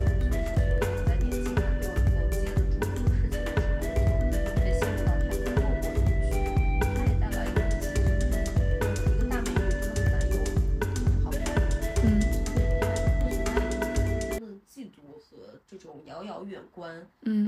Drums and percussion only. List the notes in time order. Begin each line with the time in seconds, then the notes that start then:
0.07 kick, djembe tone, shaker
0.31 djembe tone, shaker
0.46 djembe slap, shaker
0.56 kick, mid tom, djembe tone, shaker
0.81 cross-stick, mid tom, djembe slap, djembe tone, shaker
0.97 shaker
1.07 kick, djembe tone, shaker
1.32 djembe tone, shaker
1.46 djembe slap, shaker
1.57 kick, cross-stick, djembe tone, djembe bass, shaker
1.82 djembe tone, shaker
1.96 mid tom, djembe slap, djembe bass, shaker
2.07 kick, djembe tone, shaker
2.32 djembe tone, shaker
2.46 djembe slap, shaker
2.56 kick, djembe tone, shaker
2.82 cross-stick, mid tom, djembe tone, shaker
2.97 shaker
3.07 kick, mid tom, djembe tone, shaker
3.32 djembe tone, shaker
3.46 djembe slap, shaker
3.57 kick, cross-stick, djembe tone, djembe bass, shaker
3.81 djembe tone, shaker
3.96 mid tom, djembe slap, djembe bass, shaker
4.07 kick, djembe tone, shaker
4.33 djembe tone, shaker
4.46 djembe slap, shaker
4.56 kick, mid tom, djembe tone, shaker
4.81 cross-stick, mid tom, djembe slap, djembe tone, shaker
4.97 shaker
5.07 kick, djembe tone, shaker
5.32 djembe tone, shaker
5.46 djembe slap, shaker
5.56 kick, cross-stick, djembe tone, djembe bass, shaker
5.82 djembe tone, shaker
5.95 mid tom, djembe slap, djembe bass, shaker
6.07 kick, djembe tone, shaker
6.32 djembe tone, shaker
6.46 djembe slap, shaker
6.57 kick, djembe tone, shaker
6.81 cross-stick, mid tom, djembe tone, shaker
6.97 shaker
7.06 kick, mid tom, djembe tone, shaker
7.32 djembe tone, shaker
7.46 djembe slap, shaker
7.56 kick, cross-stick, djembe tone, djembe bass, shaker
7.71 closed hi-hat
7.82 djembe tone, shaker
7.95 closed hi-hat, mid tom, djembe slap, djembe bass, shaker
8.06 kick, djembe tone, shaker
8.21 closed hi-hat
8.32 djembe tone, shaker
8.46 closed hi-hat, djembe slap, shaker
8.56 kick, mid tom, djembe tone, shaker
8.81 cross-stick, mid tom, djembe slap, djembe tone, shaker
8.96 closed hi-hat, shaker
9.06 kick, djembe tone, shaker
9.32 djembe tone, shaker
9.46 closed hi-hat, djembe slap, shaker
9.56 kick, cross-stick, djembe tone, djembe bass, shaker
9.71 closed hi-hat
9.82 djembe tone, shaker
9.96 closed hi-hat, mid tom, djembe slap, djembe bass, shaker
10.07 kick, djembe tone, shaker
10.21 closed hi-hat
10.32 djembe tone, shaker
10.46 closed hi-hat, djembe slap, shaker
10.57 kick, djembe tone, shaker
10.82 cross-stick, mid tom, djembe tone, shaker
10.96 closed hi-hat, shaker
11.07 kick, mid tom, djembe tone, shaker
11.32 djembe tone, shaker
11.46 closed hi-hat, djembe slap, shaker
11.57 kick, cross-stick, djembe tone, djembe bass, shaker
11.71 closed hi-hat
11.82 djembe tone, shaker
11.96 closed hi-hat, mid tom, djembe slap, djembe bass, shaker
12.07 kick, djembe tone, shaker
12.21 closed hi-hat
12.31 djembe tone, shaker
12.46 closed hi-hat, djembe slap, shaker
12.57 kick, mid tom, djembe tone, shaker
12.82 cross-stick, mid tom, djembe slap, djembe tone, shaker
12.96 closed hi-hat, shaker
13.06 kick, djembe tone, shaker
13.31 djembe tone, shaker
13.46 closed hi-hat, djembe slap, shaker
13.56 cross-stick, djembe tone, djembe bass, shaker
13.71 closed hi-hat
13.82 cross-stick, djembe tone, shaker
13.95 closed hi-hat, mid tom, djembe slap, djembe bass, shaker
14.06 djembe tone, shaker
14.21 closed hi-hat
14.31 djembe tone, shaker